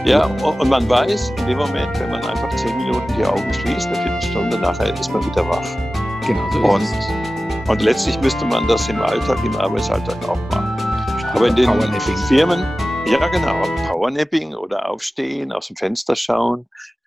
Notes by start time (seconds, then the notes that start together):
Already playing: G2 C3 E4 G4 C5
0.06 B4 C5 E5 G5, kick, cross-stick, closed hi-hat
0.22 C3 G3 B3 E4 G4 B4 C5 G5, kick, closed hi-hat
0.38 cross-stick
0.50 E4 B4 C5 G5, closed hi-hat
0.63 B3 E4 G4 B4 C5 G5, kick, cross-stick
0.80 G2 A2 B4, kick, closed hi-hat
0.94 B3 E4 G4 B4 C5 G5, cross-stick, closed hi-hat
1.07 E4 B4 C5 G5, cross-stick, closed hi-hat
1.20 B4 C5 G5, kick, closed hi-hat
1.36 G2 F3 A#3 D4 G4 A#4 D5 F5 A5, kick, cross-stick, closed hi-hat
1.43 G5
1.52 closed hi-hat
1.64 G4 A#4 D5 F5 G5, cross-stick, closed hi-hat
1.69 F5
1.78 G4 A#4 D5 F5, kick
1.94 A#2 D3 F3 A#3 D4 G5, kick, cross-stick, closed hi-hat
2.09 A#4 D5 F5, closed hi-hat
2.21 F3 A#3 D4 G4 A#4 D5 F5 C6, cross-stick, closed hi-hat
2.26 A#5
2.35 A#4 D5 F5, kick, cross-stick, closed hi-hat
2.51 C3 G3 A#3 E4 A#4 C5 E5, kick, closed hi-hat
2.66 cross-stick
2.79 G3 A#3 E4 A#4 C5 E5, closed hi-hat
2.92 E4 A#4 C5 E5, kick, cross-stick
3.08 G2 C3 D5, kick, closed hi-hat
3.23 G3 A#3 E4 A#4 C5 E5, cross-stick
3.35 E4 A#4 C5 E5, cross-stick, closed hi-hat
3.49 A#4 C5 E5, kick
3.65 F3 C4 D4 A4 D5 F5 G5, kick, cross-stick, closed hi-hat
3.93 C4 D4 A4 D5 F5, cross-stick, closed hi-hat
4.07 D4 A4 D5 F5, kick
4.23 C3 F3, kick, cross-stick, closed hi-hat
4.38 C4 D4 A4 D5 F5
4.51 D4 A4 D5 F5, cross-stick, closed hi-hat
4.64 C4 D4 A4 D5 F5, kick, cross-stick, closed hi-hat
4.80 C3 F3 C4 D4 A4 D5 F5, kick, closed hi-hat
4.95 A5, cross-stick
5.08 C4 D4 A4 D5 F5 B5, closed hi-hat
5.21 D4 A4 D5 F5 B5, kick, cross-stick
5.26 A5
5.37 C3 F5, kick, closed hi-hat
5.52 C4 D4 A4 D5 F5, cross-stick, closed hi-hat
5.64 D4 A4 D5 F5, cross-stick, closed hi-hat
5.78 A4 D5 F5, kick, closed hi-hat
5.94 A2 G3 C#4 E4 G4 A4 C#5 E5 C#6, kick, cross-stick, closed hi-hat
6.09 closed hi-hat
6.21 G3 C#4 E4 G4 A4 C#5 E5 B5, cross-stick, closed hi-hat
6.34 G4 A4 C#5 E5, kick
6.51 A2 E3, kick, cross-stick, closed hi-hat
6.65 G3 C#4 E4 A4 C#5 E5, closed hi-hat
6.78 G4 A4 C#5 E5 A5, cross-stick, closed hi-hat
6.91 A4 C#5 E5, kick, cross-stick, closed hi-hat
7.07 A2 E3 G3 C#4 E4 G4 A4 C#5 E5, kick, closed hi-hat
7.24 cross-stick
7.36 G3 C#4 E4 G4 A4 C#5 E5, closed hi-hat
7.49 G4 A4 C#5 E5, kick, cross-stick
7.65 A2 E3 E5, kick, closed hi-hat
7.80 G3 A3 C#4 E4 A4 C#5 E5, cross-stick
7.92 G3 G4 A4 C#5 E5 G5, cross-stick, closed hi-hat
8.05 E3 F3 C4 E4 A4 C#5 E5, kick
8.22 D3 F4 A4 C5 D5 F5 D6, kick, cross-stick, closed hi-hat
8.27 C6
8.50 F4 A4 C5 D5 C6, cross-stick, closed hi-hat
8.63 F3 C4 E4 F4 A4 C5 D5, kick
8.79 A2 D3, kick, cross-stick, closed hi-hat
8.94 F3 C4 E4 A4 C5 D5 E6
9.07 F4 A4 C5 D5 E6, cross-stick, closed hi-hat
9.11 D6
9.20 F3 C4 E4 A4 C5 D5, kick, cross-stick, closed hi-hat
9.36 A2 D3 F3 C4 F4 A4 C5 D5 C6, kick, closed hi-hat
9.52 cross-stick
9.64 F4 A4 C5 D5 B5, closed hi-hat
9.77 F3 C4 F4 A4 C5 D5 A5, kick, cross-stick
9.94 A#2, kick, closed hi-hat
10.08 A4 C5 D5, cross-stick, closed hi-hat
10.21 F3 C4 E4 F4 A4 C5 D5, cross-stick, closed hi-hat
10.34 A4 C5 D5, kick, closed hi-hat
10.50 A2 G3 C4 E4 G4 C5 E5 G5 A5 E6, kick, cross-stick, closed hi-hat
10.66 closed hi-hat
10.78 G3 C4 E4 G4 C5 E5 A5 E6, cross-stick, closed hi-hat
10.92 G4 C5 E5 A5, kick
11.08 C3 E3 G3 C4 E4, kick, cross-stick, closed hi-hat
11.22 C5 E5 A5 F#6, closed hi-hat
11.35 G3 C4 E4 G4 C5 E5 A5 E6, cross-stick, closed hi-hat
11.49 F#3 C4 E4 C5 E5 A5, kick, cross-stick, closed hi-hat
11.64 D3 F#4 A4 C5 D5 F#5 D6, kick, closed hi-hat
11.80 cross-stick
11.92 F#3 C4 E4 F#4 A4 C5 D5 C6, closed hi-hat
12.05 F#4 A4 C5 D5 B5, kick, cross-stick
12.22 A2 D3, kick, closed hi-hat
12.37 F#3 C4 E4 A4 C5 D5, cross-stick
12.49 F#4 A4 C5 D5, cross-stick, closed hi-hat
12.62 A4 C5 D5, kick
12.78 E3 G#3 B3 D#4 G#4 B4 E5 C#6, kick, cross-stick, closed hi-hat
13.06 G#3 B3 D#4 G#4 B4 E5 B5, cross-stick, closed hi-hat
13.19 D#4 G#4 B4 E5, kick
13.36 B2 E3 G#3 B3 D#4 A#5, kick, cross-stick, closed hi-hat
13.50 G#4 B4 E5
13.63 G#3 B3 D#4 G#4 B4 E5 B5, cross-stick, closed hi-hat
13.76 G#4 B4 E5 G#5, kick, cross-stick, closed hi-hat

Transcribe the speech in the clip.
Ja, und man weiß in dem Moment, wenn man einfach zehn Minuten die Augen schließt, eine Viertelstunde nachher ist man wieder wach. Genau so ist und, es. Und letztlich müsste man das im Alltag, im Arbeitsalltag auch machen. Aber in den Firmen, ja, genau. Powernapping oder aufstehen, aus dem Fenster schauen.